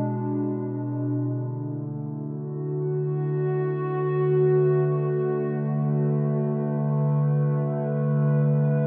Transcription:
0.00 1.17 B2 medium
0.00 1.17 G#3 medium
0.00 3.33 D4 medium
0.00 4.13 E4 medium
1.16 8.87 D3 medium
1.35 8.87 A3 medium
2.05 8.87 F#4 medium
3.78 8.87 B4 medium
8.58 8.87 G#4 medium

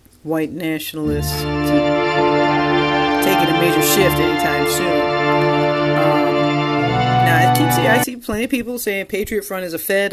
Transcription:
1.06 1.76 D2 soft
1.06 3.95 D2 medium
1.06 3.95 D3 soft
1.06 3.95 F4 soft
1.06 3.95 A4 soft
1.06 3.95 D5 soft
1.06 6.49 F6 soft
1.06 5.77 A6 soft
1.43 2.50 D5 soft
2.18 4.32 A4 soft
2.18 4.32 A5 soft
2.54 3.99 G5 medium
3.98 6.84 D2 medium
3.98 4.68 D2 soft
3.98 6.84 D3 soft
3.98 6.84 F4 soft
3.98 6.84 A4 soft
3.98 6.84 D5 soft
3.98 4.72 F5 soft
4.71 6.52 D5 medium
6.52 6.88 F5 soft
6.88 7.55 B1 soft
6.88 8.04 D2 medium
6.88 8.04 B2 soft
6.88 8.04 D4 soft
6.88 8.04 B4 soft
6.88 8.04 D5 soft
6.88 8.04 F#5 medium
7.59 8.04 G#5 soft

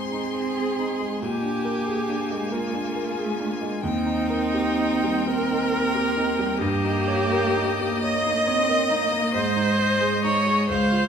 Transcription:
0.00 1.18 G#2 medium
0.00 1.00 G#3 soft
0.00 1.22 C4 medium
0.00 0.12 D#4 soft
0.00 0.58 G#4 soft
0.00 1.24 G#4 medium
0.00 0.35 C5 soft
0.00 1.21 C6 medium
0.12 0.48 D#4 soft
0.35 0.70 C5 soft
0.58 0.92 G#4 soft
0.79 1.13 D#4 soft
1.00 1.22 G#3 medium
1.21 3.80 A#2 medium
1.21 3.80 A#3 medium
1.21 2.54 G4 medium
1.21 3.80 G#5 medium
1.43 1.78 D4 soft
1.65 2.00 A#4 medium
1.87 2.22 G#4 medium
2.09 2.44 D4 medium
2.31 2.66 G#3 soft
2.52 3.83 F4 medium
2.52 2.87 A#4 medium
2.73 3.08 D4 medium
2.96 3.31 A#4 medium
3.18 3.53 G#4 medium
3.39 3.75 D4 medium
3.61 3.83 G#3 medium
3.83 6.55 D#2 medium
3.83 6.61 C4 medium
3.83 5.28 D#4 loud
3.83 6.59 G5 medium
4.06 4.44 D#4 soft
4.30 4.69 A#4 medium
4.54 4.94 G4 medium
4.79 5.18 D#4 medium
5.04 5.41 G3 medium
5.26 6.60 A#4 loud
5.26 5.63 A#4 medium
5.51 5.86 D#4 medium
5.73 6.07 A#4 medium
5.95 6.29 G4 medium
6.17 6.51 D#4 medium
6.39 6.60 G3 medium
6.58 9.32 G2 medium
6.58 8.02 A#3 loud
6.58 8.02 G4 loud
6.58 10.71 D#5 medium
6.84 7.22 D#4 medium
7.08 7.46 C#5 medium
7.32 7.71 A#4 medium
7.56 7.94 D#4 medium
7.80 8.17 A#3 medium
8.03 8.48 A#3 medium
8.03 8.39 C#5 medium
8.03 9.33 D#5 loud
8.26 8.61 D#4 medium
8.47 8.92 C4 medium
8.47 8.82 C#5 medium
8.69 9.04 A#4 medium
8.90 9.35 A#3 medium
8.90 9.26 D#4 medium
9.12 9.35 A#3 medium
9.34 10.66 G#2 medium
9.34 10.68 G#3 medium
9.34 10.22 C5 loud
9.56 9.93 D#4 medium
9.79 10.15 C5 medium
10.01 10.38 G#4 medium
10.24 10.61 D#4 medium
10.24 10.69 C#5 loud
10.46 10.70 G#3 medium
10.69 11.08 C#2 medium
10.69 11.08 G#3 medium
10.69 11.08 C5 loud
10.69 11.08 F5 medium
10.92 11.08 F4 medium

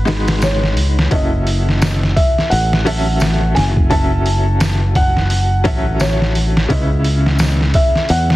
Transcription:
0.00 0.78 G#1 medium
0.00 0.05 G#3 medium
0.00 0.06 D#4 medium
0.00 0.07 F#4 medium
0.00 0.08 B4 medium
0.00 0.46 B4 loud
0.05 1.07 G#3 loud
0.05 1.08 D#4 loud
0.05 1.08 F#4 medium
0.05 1.09 B4 loud
0.05 snare loud
0.05 open hi-hat medium
0.28 snare loud
0.28 open hi-hat medium
0.42 1.14 C#5 medium
0.42 snare loud
0.42 open hi-hat medium
0.42 tambourine medium
0.63 snare soft
0.77 1.09 C#2 loud
0.77 open hi-hat medium
0.99 snare medium
1.11 2.14 F#1 medium
1.11 2.82 F#3 medium
1.11 2.82 C#4 medium
1.11 2.83 E4 medium
1.11 2.83 A4 medium
1.11 1.78 D#5 medium
1.11 kick loud
1.11 open hi-hat medium
1.47 open hi-hat medium
1.69 snare soft
1.82 snare loud
1.82 open hi-hat medium
1.82 tambourine medium
2.03 snare soft
2.16 2.52 E5 medium
2.16 kick medium
2.16 open hi-hat medium
2.38 snare soft
2.50 3.54 A1 loud
2.50 3.51 F#5 loud
2.50 open hi-hat medium
2.73 snare medium
2.85 3.87 F#3 loud
2.85 3.87 C#4 medium
2.85 3.88 A4 loud
2.85 3.88 E5 loud
2.85 open hi-hat medium
3.20 snare loud
3.20 open hi-hat medium
3.20 tambourine medium
3.55 5.65 F#1 medium
3.55 3.63 G#5 loud
3.55 snare medium
3.55 open hi-hat medium
3.77 kick medium
3.90 5.61 F#3 medium
3.90 5.62 C#4 medium
3.90 5.62 A4 medium
3.90 5.62 E5 loud
3.90 4.98 A5 loud
3.90 kick loud
3.90 open hi-hat medium
4.26 open hi-hat medium
4.60 snare loud
4.60 open hi-hat medium
4.60 tambourine medium
4.95 6.03 F#5 loud
4.95 kick loud
4.95 open hi-hat medium
5.17 snare soft
5.30 open hi-hat medium
5.64 6.67 A1 medium
5.64 6.66 F#3 loud
5.64 6.66 C#4 medium
5.64 6.67 A4 medium
5.64 6.67 E5 loud
5.64 kick loud
5.64 open hi-hat medium
6.00 6.66 C#5 medium
6.00 snare loud
6.00 open hi-hat medium
6.00 tambourine medium
6.22 snare soft
6.35 open hi-hat medium
6.57 snare medium
6.68 7.72 C#2 medium
6.68 8.36 C#3 medium
6.68 8.36 C#4 medium
6.68 8.36 E4 loud
6.68 8.36 B4 medium
6.68 7.36 D#5 medium
6.68 kick medium
6.68 open hi-hat medium
7.04 open hi-hat medium
7.26 snare soft
7.39 snare loud
7.39 open hi-hat medium
7.39 tambourine medium
7.61 snare soft
7.74 8.07 E5 medium
7.74 kick loud
7.74 open hi-hat medium
7.95 snare soft
8.09 8.36 E2 loud
8.09 8.36 F#5 loud
8.09 open hi-hat medium
8.30 snare medium

